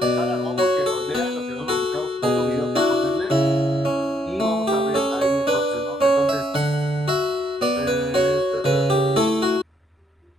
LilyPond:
\new Staff \with { instrumentName = "Harpsichord" } { \time 3/4 \key b \minor \tempo 4 = 56 << { d''8 cis''16 a'16 b'8 a'8 gis'8 fis'8 | e'4~ e'16 g'16 a'16 cis''16 b'8 cis''16 e''16 | fis''8 e''8 d''16 b'16 cis''8 b'16 g'16 a'16 fis'16 | } \\ { b,8 fis'8 b8 fis'8 b,8 <d' e'>8 | cis8 cis'8 a8 cis'8 d'8 cis'8 | d8 fis'8 b8 fis'8 cis8 <a e'>8 | } >> }